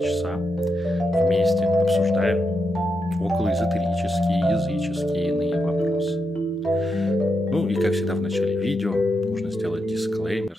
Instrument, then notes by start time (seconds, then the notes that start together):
marimba
0.03 F2 A4 D5
0.30 F3
0.58 F2 A4 C5
0.85 F3 A#4 D5
1.00 D5 F5
1.13 G2 B4 E5
1.19 B4 E5
1.27 B4 E5
1.35 B4 E5
1.41 G3 B4 E5
1.50 B4 E5
1.57 B4 E5
1.64 G2 B4 E5
1.71 B4 E5
1.79 B4 E5
1.85 B4 E5
1.94 G3 B4 D5
2.09 C5 E5
2.21 F2 A4 D5
2.48 F3
2.75 F2 F5 A5
3.02 F3
3.30 F2 D5 G5
3.46 C5 E5
3.58 F3 D5 F5
3.65 D5 F5
3.71 D5 F5
3.78 D5 F5
3.85 F2 D5 F5
3.92 D5 F5
3.99 D5 F5
4.06 D5 F5
4.13 F3 D5 F5
4.19 D5 F5
4.26 D5 F5
4.33 D5 F5
4.42 D3 C5 E5
4.69 D4
4.96 D3 A4 D5
5.03 A4 D5
5.10 A4 D5
5.17 A4 D5
5.22 D4 A4 D5
5.29 A4 D5
5.35 A4 D5
5.42 A4
5.46 A4 D5
5.52 E3 D5
5.57 A4 D5
5.64 A4 D5
5.71 A4 D5
5.78 E4 A4 D5
5.84 A4 D5
5.92 A4 D5
5.98 A4
6.07 E3
6.36 E4
6.65 G2 B4 E5
6.92 G3
7.07 A4 C5
7.20 G2 B4 D5
7.47 G3
7.76 G2 F4 A4
8.04 G3
8.33 G2 G4 B4
8.62 G3
8.92 A2 G4 B4
9.23 A3
9.53 A2 E4 A4
9.60 E4 A4
9.67 E4 A4
9.74 E4 A4
9.82 A3 E4 A4
9.88 E4 A4
9.95 E4 A4
10.03 E4 A4
10.09 A2 E4 A4
10.17 E4 A4
10.23 A4
10.27 E4 A4
10.35 E4 A4
10.42 A3 E4 A4